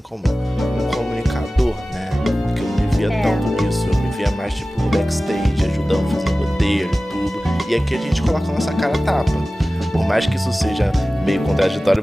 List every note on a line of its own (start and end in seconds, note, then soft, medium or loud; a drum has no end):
0.24 0.92 B1 medium
0.24 0.53 B3 medium
0.24 0.53 D4 medium
0.24 2.22 F#4 medium
0.24 0.54 A4 medium
0.24 0.54 C#5 medium
0.24 2.22 F#5 medium
0.24 kick loud
0.24 closed hi-hat medium
0.45 closed hi-hat soft
0.57 0.78 A3 medium
0.57 0.74 B3 medium
0.57 0.74 D4 medium
0.57 0.79 D4 medium
0.57 0.79 F#4 medium
0.57 0.75 A4 medium
0.57 0.75 C#5 medium
0.57 0.79 D5 medium
0.57 closed hi-hat medium
0.76 1.84 B3 medium
0.76 1.85 D4 medium
0.76 1.85 A4 medium
0.76 1.85 C#5 medium
0.76 closed hi-hat soft
0.92 1.19 A1 medium
0.92 muted clean electric guitar stroke soft
0.92 cross-stick loud
0.92 closed hi-hat medium
1.25 1.41 C#2 medium
1.25 1.41 A3 medium
1.25 1.41 D4 soft
1.25 1.41 F#4 medium
1.25 1.42 C#5 medium
1.25 kick medium
1.25 closed hi-hat medium
1.45 muted clean electric guitar stroke soft
1.45 closed hi-hat soft
1.58 muted clean electric guitar stroke soft
1.58 kick medium
1.58 closed hi-hat medium
1.77 muted clean electric guitar stroke soft
1.77 closed hi-hat soft
1.92 muted fingered electric bass stroke soft
1.92 closed hi-hat medium
2.11 2.23 C#2 medium
2.11 2.25 A3 medium
2.11 2.25 D4 medium
2.11 2.26 F#4 medium
2.11 2.26 C#5 medium
2.11 closed hi-hat soft
2.24 2.41 A#1 medium
2.24 2.81 A#3 medium
2.24 2.33 C#4 medium
2.24 2.92 F4 medium
2.24 2.82 G#4 medium
2.24 2.83 C5 medium
2.24 2.92 F5 medium
2.24 muted clean electric guitar stroke soft
2.24 cross-stick medium
2.24 closed hi-hat medium
2.32 2.85 D4 medium
2.44 2.56 A#1 medium
2.44 muted clean electric guitar stroke soft
2.59 2.74 F3 medium
2.59 2.75 C4 medium
2.59 2.75 D4 medium
2.59 2.75 A#4 medium
2.59 open hi-hat medium
2.78 2.90 G#1 medium
2.78 2.90 F3 soft
2.78 2.90 C4 soft
2.78 2.90 D4 medium
2.78 2.89 G#4 medium
2.78 kick medium
2.78 closed hi-hat soft
2.92 3.46 A1 medium
2.92 3.20 A3 medium
2.92 3.20 D4 medium
2.92 3.21 G4 medium
2.92 4.89 A4 medium
2.92 3.22 B4 medium
2.92 4.89 A5 medium
2.92 kick loud
2.92 closed hi-hat medium
3.23 3.45 E3 medium
3.23 3.40 A3 medium
3.23 3.46 B3 medium
3.23 3.41 D4 medium
3.23 3.46 D4 medium
3.23 3.42 G4 medium
3.23 3.42 B4 medium
3.23 closed hi-hat medium
3.27 3.46 G4 medium
3.44 4.52 A3 medium
3.44 4.52 D4 medium
3.44 4.53 G4 medium
3.44 3.51 A4 medium
3.44 closed hi-hat soft
3.54 4.57 B4 medium
3.58 3.86 A1 medium
3.58 muted clean electric guitar stroke soft
3.58 cross-stick medium
3.58 closed hi-hat medium
3.92 4.08 B1 medium
3.92 4.09 E3 medium
3.92 4.09 B3 soft
3.92 4.09 D4 soft
3.92 4.10 G4 medium
3.92 kick medium
3.92 closed hi-hat medium
4.12 muted clean electric guitar stroke soft
4.12 closed hi-hat soft
4.25 muted clean electric guitar stroke soft
4.25 kick medium
4.25 closed hi-hat medium
4.46 muted clean electric guitar stroke soft
4.46 cross-stick soft
4.59 muted fingered electric bass stroke soft
4.59 closed hi-hat medium
4.77 4.89 B1 medium
4.77 4.94 E3 medium
4.77 4.94 B3 medium
4.77 4.94 D4 medium
4.77 4.94 G4 medium
4.77 closed hi-hat medium
4.91 5.19 D#2 medium
4.91 5.48 G3 medium
4.91 5.49 D#4 medium
4.91 5.49 F4 medium
4.91 5.59 G4 medium
4.91 5.50 D5 medium
4.91 5.59 G5 medium
4.91 cross-stick loud
4.91 closed hi-hat medium
5.13 muted clean electric guitar stroke soft
5.26 5.46 F3 medium
5.26 5.46 A#3 medium
5.26 5.45 D4 medium
5.26 5.45 G4 medium
5.26 open hi-hat medium
5.45 5.57 C#2 medium
5.45 muted clean electric guitar stroke soft
5.45 kick medium
5.45 cross-stick soft
5.45 closed hi-hat soft
5.57 6.13 D2 medium
5.57 5.87 F#3 medium
5.57 5.87 D4 medium
5.57 5.88 E4 medium
5.57 8.22 B4 medium
5.57 5.88 C#5 medium
5.57 8.22 B5 medium
5.57 kick loud
5.57 closed hi-hat medium
5.92 6.12 E3 medium
5.92 6.08 F#3 medium
5.92 6.13 A3 medium
5.92 6.13 C#4 medium
5.92 6.09 D4 medium
5.92 6.09 E4 medium
5.92 6.13 A4 medium
5.92 6.10 C#5 medium
5.92 closed hi-hat medium
6.12 7.19 F#3 medium
6.12 7.19 D4 medium
6.12 7.20 E4 medium
6.12 7.20 C#5 medium
6.12 closed hi-hat soft
6.25 6.53 C#2 medium
6.25 muted clean electric guitar stroke soft
6.25 cross-stick loud
6.25 closed hi-hat medium
6.46 closed hi-hat soft
6.59 6.75 E2 medium
6.59 6.75 E3 medium
6.59 6.75 A3 soft
6.59 6.76 C#4 medium
6.59 6.76 F#4 soft
6.59 kick medium
6.59 closed hi-hat medium
6.79 muted clean electric guitar stroke soft
6.79 closed hi-hat soft
6.93 muted clean electric guitar stroke soft
6.93 kick medium
6.93 closed hi-hat medium
7.12 muted clean electric guitar stroke soft
7.12 closed hi-hat soft
7.26 muted fingered electric bass stroke soft
7.26 closed hi-hat medium
7.45 7.57 E2 medium
7.45 7.59 E3 medium
7.45 7.59 A3 medium
7.45 7.60 C#4 medium
7.45 7.60 F#4 medium
7.45 closed hi-hat soft
7.59 muted fingered electric bass stroke soft
7.59 muted clean electric guitar stroke soft
7.59 cross-stick loud
7.59 closed hi-hat medium
7.78 7.90 C#2 medium
7.78 muted clean electric guitar stroke soft
7.93 8.08 E3 medium
7.93 8.09 A3 medium
7.93 8.09 C#4 medium
7.93 8.09 A4 medium
7.93 open hi-hat medium
8.12 8.26 D#2 medium
8.12 8.24 E3 soft
8.12 8.24 A3 soft
8.12 8.24 C#4 soft
8.12 8.24 F#4 soft
8.12 kick medium
8.12 closed hi-hat soft
8.24 8.80 E2 medium
8.24 8.53 F#3 medium
8.24 8.54 D4 medium
8.24 8.55 E4 medium
8.24 10.90 A4 medium
8.24 8.55 A4 medium
8.24 10.90 A5 medium
8.24 kick loud
8.24 closed hi-hat medium
8.45 closed hi-hat soft
8.58 8.79 E3 medium
8.58 8.75 F#3 medium
8.58 8.80 A3 medium
8.58 8.76 D4 medium
8.58 8.80 D4 medium
8.58 8.76 E4 medium
8.58 8.80 F#4 medium
8.58 8.76 A4 medium
8.58 closed hi-hat medium
8.77 9.86 F#3 medium
8.77 9.86 D4 medium
8.77 9.87 E4 medium
8.77 9.87 A4 medium
8.77 closed hi-hat soft
8.93 9.20 D2 medium
8.93 muted clean electric guitar stroke soft
8.93 cross-stick loud
8.93 closed hi-hat medium
9.27 9.42 D2 medium
9.27 9.42 E3 medium
9.27 9.43 A3 soft
9.27 9.43 D4 medium
9.27 9.43 F#4 medium
9.27 kick medium
9.27 closed hi-hat medium
9.45 muted clean electric guitar stroke soft
9.45 closed hi-hat soft
9.60 9.87 E2 medium
9.60 muted clean electric guitar stroke soft
9.60 kick medium
9.60 snare soft
9.80 muted clean electric guitar stroke soft
9.80 snare soft
9.94 10.09 E2 medium
9.94 10.63 E5 medium
9.94 high tom medium
10.13 10.28 E3 soft
10.13 10.28 A3 medium
10.13 10.28 D4 medium
10.13 10.27 F#4 medium
10.27 10.54 F#2 medium
10.27 mid tom medium
10.46 muted clean electric guitar stroke soft
10.60 10.80 E3 medium
10.60 10.79 A3 medium
10.60 10.79 D4 medium
10.60 10.78 F#4 medium
10.60 10.96 F#5 medium
10.60 floor tom medium
10.79 10.91 A#1 medium
10.79 muted clean electric guitar stroke soft
10.79 floor tom medium
10.92 11.21 B1 medium
10.92 11.21 D3 medium
10.92 11.96 A3 medium
10.92 11.21 B3 soft
10.92 11.22 C#4 medium
10.92 11.96 F#4 medium
10.92 11.22 A4 medium
10.92 11.96 C#5 medium
10.92 kick medium
10.92 closed hi-hat medium
10.97 11.57 E5 medium
11.25 11.96 C#3 medium
11.25 11.96 D3 medium
11.25 11.49 A3 medium
11.25 11.96 B3 medium
11.25 11.49 D4 medium
11.25 11.49 F#4 medium
11.25 11.35 G4 medium
11.25 11.50 D5 medium
11.25 closed hi-hat medium
11.35 11.96 A4 medium
11.46 11.57 D2 medium
11.46 closed hi-hat soft
11.58 11.62 E5 medium
11.58 muted clean electric guitar stroke soft
11.58 cross-stick medium
11.58 closed hi-hat medium
11.64 11.96 D5 medium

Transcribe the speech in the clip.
como um comunicador, né? Que eu não me via É. tanto nisso. Eu me via mais, tipo, no backstage, ajudando, fazendo roteiro e tudo. E aqui a gente coloca a nossa cara a tapa. Por mais que isso seja meio contraditório,